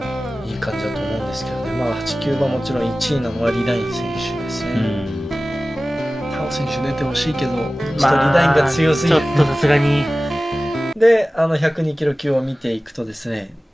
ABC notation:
X:1
M:4/4
L:1/8
Q:1/4=131
K:Ddor
V:1 name="Tenor saxophone"
C2 z E D C C E- | E D2 C C B, z G- | G F2 E E D z E- | E D2 C2 C2 B, |
C C A, G,2 G3 | F2 E2 D F2 E |]
V:2 name="Twelve-string acoustic guitar"
[C,E,G,CE] [G,CE] [C,E,G,CE]2 [E,G,CE] [G,CE] [C,E,G,CE] [G,CE] | [A,,E,A,CE] [A,CE] [A,,E,A,CE]2 [E,A,CE] [A,CE] [A,,E,A,CE] [DGB] | [B,DGB] [DGB] [B,DGB]2 [B,DGB] [DGB] [B,DGB] [A,DF] | [D,A,DF] [A,DF] [D,A,DF]2 [D,A,DF] [A,DF] [D,A,DF] [A,DF] |
[C,E,G,CE] [G,CE] [C,E,G,CE]2 [E,G,B,E] [E,G,B,E] [E,,B,,E,G,B,E] [E,G,B,E] | [D,A,DF] [A,DF] [D,A,DF] [A,DF]3 [D,A,DF] [A,DF] |]
V:3 name="Picked electric bass" clef=bass
C,,2 C,, C,, C,,2 C,, B,,, | A,,, A,,, G,, A,,, A,,,2 E,, B,,, | B,,,2 B,,, B,,, B,,,2 E,, D,, | D,, D,, C, D,, D,,2 B,,,2 |
C,,2 C,, ^D,, E,,,2 E,,, E,,, | D,, D,, D,, D,, D,,2 D,, C, |]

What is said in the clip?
いい感じだと思うんですけどね。まあ8級はもちろん1位なのはリライン選手ですね、うん。タオ選手出てほしいけど、ちょっとリまあ、ラインが強すぎ。るちょっとさすがに。であの102キロ級を見ていくとですね